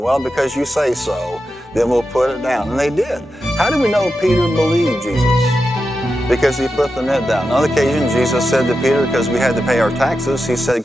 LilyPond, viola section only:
\new Staff \with { instrumentName = "Viola section" } { \time 6/8 \key e \minor \tempo 4. = 67 r4 <b g'>8 r4 <b g'>8 | r4 <b g'>8 r4 <b g'>8 | r4 <c' e'>8 r4 <c' fis'>8 | r4 <g e'>8 r4 <a dis'>8 |
<g e'>2.~ | <g e'>2. | }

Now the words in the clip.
Well, because you say so, then we'll put it down. And they did. How do we know Peter believed Jesus? Because he put the net down. On occasion, Jesus said to Peter, because we had to pay our taxes, he said,